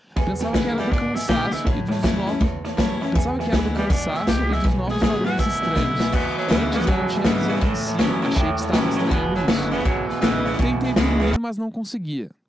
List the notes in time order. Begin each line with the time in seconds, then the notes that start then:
0.16 E2 B2 B4 E5 G#5, kick, snare
0.39 E2 B2 B4 E5 G#5, snare
0.53 E2 F#2 C#3 D3 G#3 B3 E4 B4 E5, kick, snare, hi-hat pedal
0.77 E2 B2 G3 B3 E4 B4 E5 G#5, snare
0.90 E2 G#2 B2 D4 B4 E5, kick, snare
1.14 E2 B2 E4 B4 E5 G#5, snare
1.28 E2 A#2 C#3 D3 G#3 B3 E4 G4 B4 E5 G#5, kick, snare, hi-hat pedal
1.52 E2 B2 E4 B4 E5 G#5, muted upright bass stroke, snare
1.65 A2 E3 C#5 E5 A5, kick, snare
1.88 A2 E3 C#5 E5 A5, snare
2.03 F2 A2 E3 F#3 G3 C#4 E4 C#5 E5, kick, snare, hi-hat pedal
2.27 A2 E3 C#4 E4 C#5 E5 A5, snare
2.41 E2 A2 E3 C#5 E5 A5, kick, snare
2.64 A2 E3 C#5 E5 A5, snare
2.77 F#2 A2 E3 F#3 G3 C#4 E4 C#5 E5 A5, kick, snare, hi-hat pedal
3.01 A2 E3 C#4 E4 C#5 E5 A5, snare
3.15 E2 B2 B4 E5 G#5, kick, snare
3.39 E2 B2 B4 E5 G#5, snare
3.52 D2 E2 C#3 D3 G#3 B3 E4 B4 E5 G#5, kick, snare, hi-hat pedal
3.76 E2 B2 G3 B3 E4 B4 E5 G#5, snare
3.90 E2 B2 D4 B4 E5 G#5, kick, snare
4.13 E2 B2 E4 B4 E5 G#5, snare
4.27 C#2 E2 C#3 G#3 B3 E4 G4 B4 E5 F#5, kick, snare, hi-hat pedal
4.50 E2 B2 E4 B4 E5 G#5, snare
4.64 B1 E2 B2 B4 E5 G#5, kick, snare
4.87 E2 B2 G#4 B4 E5 G#5, snare
5.01 A1 E2 C#3 D3 G#3 B3 E4 G#4 B4 E5 G#5, kick, snare, hi-hat pedal
5.24 E2 B2 B3 E4 F#4 B4 E5 G#5, snare
5.38 G#1 E2 B2 E4 B4 E5 G#5, kick, snare
5.51 snare
5.62 E2 B2 B4 E5 G#5, snare
5.75 B1 E2 C#3 D3 G#3 B3 E4 B4 E5 B5, kick, snare, hi-hat pedal
5.99 E2 B2 B3 E4 B4 E5 G#5, snare
6.13 E2 B2 B3 B4 E5 G#5, kick, snare, crash
6.37 F#3 B4 E5 G#5, snare
6.49 D2 E2 C#3 D3 E3 G#3 B3 E4 B4 E5 G#5, snare, hi-hat pedal
6.73 E2 C#3 B3 E4 B4 E5 G#5, snare
6.81 snare
6.87 E2 F#2 B2 F#3 B4 E5 G#5, kick, snare
7.11 E3 B4 E5 G#5, snare
7.24 E2 G#2 C#3 D3 E3 G#3 B3 E4 B4 E5, snare, hi-hat pedal
7.48 E2 C#3 B3 E4 B4 E5 G#5, snare
7.55 snare
7.61 A2 E3 C#5 E5 A5, kick, snare
7.86 C#5 E5 A5, snare
7.98 F#2 A2 E3 F#3 G3 C#4 E4 C#5 E5 A5, snare, hi-hat pedal
8.22 A2 F#3 C#4 E4 C#5 E5 A5, snare
8.30 snare
8.35 E2 A2 E3 C#5 E5 G5, kick, snare
8.60 C#5 E5 A5, snare
8.72 A1 A2 E3 F#3 G3 C#4 E4 C#5 E5 G5 A5, snare, hi-hat pedal
8.96 A2 F#3 C#4 E4 C#5 E5 A5, snare
9.04 snare
9.10 E1 E2 B2 B3 B4 E5 G#5, kick, snare
9.34 F#3 B4 E5 G#5, snare
9.47 F#1 E2 C#3 D3 E3 G#3 B3 E4 E5, snare, hi-hat pedal
9.71 E2 C#3 B3 E4 B4 E5 G#5, snare
9.79 snare
9.84 G#1 E2 B2 F#3 B4 E5 G#5, kick, snare
10.07 E3 B4 E5 G#5, muted upright bass stroke, snare
10.21 A1 E2 C#3 D3 E3 G#3 B3 E4 B4 E5 G#5, snare, hi-hat pedal
10.45 E2 C#3 B3 E4 B4 E5 B5, snare
10.53 snare
10.59 B1 E2 B2 B4 E5 G#5, kick, snare
10.83 B4 E5 G#5, snare
10.96 C#2 E2 C#3 D3 G#3 B3 E4 B4 E5, snare, hi-hat pedal
11.19 E2 C#3 B3 E4 B4 E5 G#5, snare
11.26 snare
11.32 B3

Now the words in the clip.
Pensava que era do cansaço e dos novos. Pensava que era do cansaço e dos novos barulhos estranhos. Antes eu não tinha vizinhos em cima, achei que estava estranhando isso. Tentei dormir, mas não conseguia.